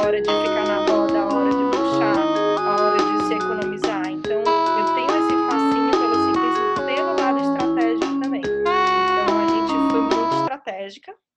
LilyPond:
<<
  \new Staff \with { instrumentName = "Tenor saxophone" } { \time 5/4 \key fis \dorian \tempo 4 = 143 r8 dis'4. \tuplet 3/2 { cis'4~ cis'16 cis'16 } b4 cis'4 | dis'4 gis'2. r4 | r8 e'4. gis'4 a'4 gis'4 | fis'4 cis'2. r4 |
r8 fis'4. e'4 dis'4 e'4 | }
  \new Staff \with { instrumentName = "Vibraphone" } { \time 5/4 \key fis \dorian gis'4 fis'4 e'4 cis'4 e'8 e'8~ | e'8 gis'8 fis'8 fis'8 dis'4 fis'4 dis'4 | gis'4 fis'4 e'4 cis'4 e'8 e'8~ | e'8 gis'8 fis'8 fis'8 cis'4 e'4 cis'4 |
gis'4 fis'4 e'4 cis'4 e'8 e'8 | }
  \new Staff \with { instrumentName = "Analog synth bass" } { \clef bass \time 5/4 \key fis \dorian cis,2~ cis,8 cis,4 cis,4 cis8 | gis,,4. fis,,4 b,,4 gis,,4. | fis,,2~ fis,,8 fis,,4 fis,,4 fis,8 | fis,,4. e,,4 a,,4 fis,,4. |
cis,2~ cis,8 cis,4 cis,4 cis8 | }
  \new DrumStaff \with { instrumentName = "Drums" } \drummode { \time 5/4 <hh bd>8 hh8 hh8 hh8 <hh sn>8 <hh bd>8 hh8 <hh bd>8 <hh sn>8 hh8 | <hh bd>8 hh8 hh8 hh8 <hh sn>8 <hh bd sn>8 hh8 <hh bd>8 <hh sn>8 hh8 | <hh bd>8 hh8 hh8 hh8 <hh sn>8 <hh bd>8 hh8 <hh bd>8 <hh sn>8 hh8 | <hh bd>8 hh8 <hh bd>8 hh8 <hh sn>8 hh8 <hh bd sn>8 hh8 <hh sn>8 hh8 |
<hh bd>8 hh8 hh8 hh8 <hh sn>8 <hh bd sn>8 hh8 <hh bd>8 <hh sn>8 <hh sn>8 | }
>>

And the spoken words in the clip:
hora de ficar na roda, a hora de puxar, a hora de se economizar. Então, eu tenho esse fascínio pelo ciclismo pelo lado estratégico também. Então, a gente foi muito estratégica.